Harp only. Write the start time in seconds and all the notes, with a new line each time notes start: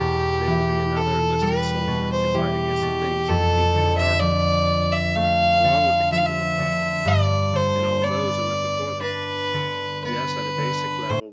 Already playing: E2 E4
0.00 B2
0.47 E3
1.41 G3
1.87 B2
2.35 E3
2.82 B2
3.29 F2
3.75 D3
4.21 F3
5.16 A3
5.64 D3
6.12 F3
6.59 D3
7.05 G2
7.53 D3
8.02 B3
9.00 D4
9.54 D3
10.05 B3
10.57 D3
11.09 A2